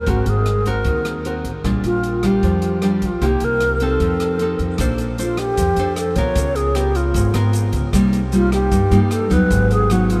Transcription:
Already playing: alto flute A#4
0.06 upright bass G#1, nylon-string guitar G#3 C4 F#4 A#4, alto flute F#4, kick, closed hi-hat
0.26 upright bass G#1, alto flute G#4, closed hi-hat
0.46 cross-stick, closed hi-hat
0.66 nylon-string guitar C4 F#4 A#4, alto flute A#4, kick, closed hi-hat
0.84 upright bass D#2, nylon-string guitar D#3, kick, closed hi-hat
1.05 cross-stick, closed hi-hat
1.25 nylon-string guitar C4 F#4 A#4, closed hi-hat
1.44 upright bass A1, kick, closed hi-hat
1.64 upright bass A#1, nylon-string guitar A#2 G3 D4 F4, kick, cross-stick, closed hi-hat
1.84 upright bass A#1, alto flute F4, closed hi-hat
2.03 closed hi-hat
2.23 nylon-string guitar G3 D4 F4, kick, cross-stick, closed hi-hat
2.27 alto flute G4
2.43 upright bass F2, nylon-string guitar F3, kick, closed hi-hat
2.62 closed hi-hat
2.82 nylon-string guitar G3 D4 F4, cross-stick, closed hi-hat
3.02 upright bass A#1, alto flute F4, kick, closed hi-hat
3.21 upright bass C2, nylon-string guitar C3 A#3 D#4 G4, kick, closed hi-hat
3.26 alto flute G4
3.40 upright bass C2, closed hi-hat
3.44 alto flute A#4
3.60 cross-stick, closed hi-hat
3.80 nylon-string guitar C4 D#4 A4, alto flute A4, kick, closed hi-hat
4.00 upright bass F2, nylon-string guitar F3, kick, closed hi-hat
4.20 cross-stick, closed hi-hat
4.39 nylon-string guitar C4 D#4 A4, closed hi-hat
4.59 upright bass F2, kick, closed hi-hat
4.78 upright bass A#1, nylon-string guitar A#3 D4 A4 C5, kick, cross-stick, closed hi-hat, shaker
4.98 closed hi-hat, shaker
5.18 nylon-string guitar D4 A4 C5, alto flute F4, closed hi-hat, shaker
5.37 alto flute G4, cross-stick, closed hi-hat, shaker
5.57 upright bass F2, nylon-string guitar F3, kick, closed hi-hat, shaker
5.76 upright bass F2, nylon-string guitar D4 A4 C5, closed hi-hat, shaker
5.96 alto flute A4, cross-stick, closed hi-hat, shaker
6.16 upright bass A#1, nylon-string guitar B3 F4 A#4, alto flute C#5, kick, closed hi-hat, shaker
6.35 upright bass C#2, nylon-string guitar C#3, kick, closed hi-hat, shaker
6.56 alto flute G#4, closed hi-hat, shaker
6.75 nylon-string guitar B3 F4 A#4, alto flute G4, cross-stick, closed hi-hat, shaker
6.95 alto flute F4, closed hi-hat, shaker
7.14 upright bass G#1, nylon-string guitar G#2, kick, closed hi-hat, shaker
7.34 upright bass G#1, nylon-string guitar B3 F4 A#4, cross-stick, closed hi-hat, shaker
7.53 closed hi-hat, shaker
7.73 upright bass C#2, kick, closed hi-hat, shaker
7.93 upright bass C2, nylon-string guitar C3 G3 A#3 D#4, kick, cross-stick, closed hi-hat, shaker
8.13 closed hi-hat, shaker
8.32 nylon-string guitar G3 A#3 D#4, alto flute F4, closed hi-hat, shaker
8.52 alto flute G4, cross-stick, closed hi-hat, shaker
8.72 upright bass G2, nylon-string guitar G2, kick, closed hi-hat, shaker
8.91 upright bass G2, nylon-string guitar G3 A#3 D#4, closed hi-hat, shaker
9.11 alto flute A4, cross-stick, closed hi-hat, shaker
9.30 upright bass D#2, nylon-string guitar F#3 B3 D#4, alto flute B4, kick, closed hi-hat, shaker
9.50 upright bass G#1, nylon-string guitar G#2, kick, closed hi-hat, shaker
9.71 alto flute G#4, closed hi-hat, shaker
9.90 nylon-string guitar F#3 B3 D#4, alto flute F#4, cross-stick, closed hi-hat, shaker
10.10 alto flute F4, closed hi-hat, shaker

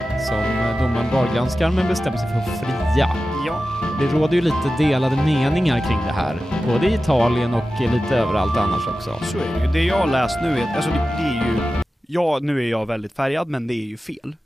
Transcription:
Already playing: flute E5
0.10 upright bass C2, cowbell, long guiro
0.27 tenor saxophone G4
0.43 clean electric guitar E4 G4 C5, tenor saxophone A4, high conga, short guiro
0.61 tenor saxophone G4, short guiro
0.77 upright bass E2, tenor saxophone G4, cowbell, long guiro
0.94 clean electric guitar E4 G4 C5, tenor saxophone A4, high conga
1.11 upright bass C2, clean electric guitar E4 G4 C5, tenor saxophone G4, high conga, low conga, low timbale, short guiro
1.29 short guiro
1.45 upright bass D2, cowbell, high conga, long guiro
1.78 upright bass F2, clean electric guitar F4 A4 D5, flute F5, cowbell, high conga, short guiro
1.96 flute G5, short guiro
2.13 upright bass A1, flute F5, cowbell, high conga, long guiro
2.47 upright bass F2, clean electric guitar F4 A4 C5, cowbell, high conga, low timbale, short guiro
2.63 clean electric guitar F4 A4 D5, flute G5, short guiro
2.80 upright bass D2, flute A5, cowbell, high conga, long guiro
2.97 low conga
3.14 upright bass F2, clean electric guitar F4 A4 D5, cowbell, high conga, short guiro
3.32 flute C6, short guiro
3.48 upright bass A1, flute D6, cowbell, high conga, long guiro
3.81 upright bass F2, clean electric guitar F4 A4 D5, cowbell, high conga, low conga, short guiro
3.98 clean electric guitar F4 A4 D5, short guiro
4.15 upright bass C2, cowbell, high conga, long guiro
4.49 upright bass E2, clean electric guitar E4 G4 C5, flute C6, cowbell, high conga, short guiro
4.67 flute A5, short guiro
4.83 upright bass G2, flute G5, cowbell, high conga, long guiro
5.00 flute A5
5.17 upright bass E2, clean electric guitar E4 G4 C5, flute G5, cowbell, high conga, low timbale, short guiro
5.34 clean electric guitar E4 G4 C5, short guiro
5.50 upright bass C2, flute G5, cowbell, high conga, long guiro
5.68 flute G5, low conga
5.84 upright bass E2, clean electric guitar E4 G4 C5, flute C6, cowbell, high conga, short guiro
6.01 short guiro
6.18 upright bass G2, cowbell, high conga, high timbale, long guiro
6.41 high timbale
6.51 upright bass C2, clean electric guitar E4 G4 C5, cowbell, high conga, low conga, low timbale, short guiro
6.63 low timbale
6.68 clean electric guitar E4 G4 C5, short guiro
6.75 low timbale
6.85 upright bass D2, cowbell, high conga, long guiro
7.19 upright bass F2, clean electric guitar F4 A4 D5, flute C6, cowbell, high conga, short guiro
7.36 flute A5, short guiro
7.52 upright bass A1, flute G5, cowbell, high conga, long guiro
7.70 flute A5
7.86 upright bass F2, clean electric guitar F4 A4 D5, flute A5, cowbell, high conga, low timbale, short guiro
8.03 clean electric guitar F4 A4 D5, flute A5, short guiro
8.19 upright bass D2, flute C6, cowbell, high conga, long guiro
8.39 flute D6
8.53 upright bass F2, clean electric guitar F4 A4 D5, cowbell, high conga, short guiro
8.71 short guiro
8.87 upright bass A1, cowbell, high conga, long guiro
9.21 upright bass F2, clean electric guitar F4 A4 D5, cowbell, high conga, low conga, short guiro
9.38 clean electric guitar F4 A4 D5, short guiro
9.55 upright bass D2, cowbell, high conga, long guiro
9.89 upright bass F2, clean electric guitar F4 A4 D5, flute F5, cowbell, high conga, short guiro
10.06 flute G5, short guiro
10.23 upright bass A1, flute F5, cowbell, high conga, long guiro
10.56 upright bass F2, clean electric guitar F4 A4 D5, flute A5, cowbell, high conga, short guiro
10.73 clean electric guitar F4 A4 D5, flute G5, short guiro
10.90 upright bass D2, clean electric guitar F4 A4 D5, flute F5, high conga, high timbale, long guiro
11.24 tenor saxophone F4
11.40 upright bass D2, clean electric guitar F4 A4 D5, high conga, high timbale, long guiro
11.57 upright bass D2, clean electric guitar F4 A4 D5, tenor saxophone A4, high conga, high timbale, long guiro
11.74 upright bass D2, clean electric guitar F4 A4 D5, high conga, high timbale, long guiro

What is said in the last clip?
Som eh, domaren VAR-granskar men bestämmer sig för att fria. Ja, Och det råder ju lite delade meningar kring det här. Både i Italien och eh, lite överallt annars också. så är det ju. Det jag har läst nu är, alltså det, det är ju, ja nu är jag väldigt färgad men det är ju fel.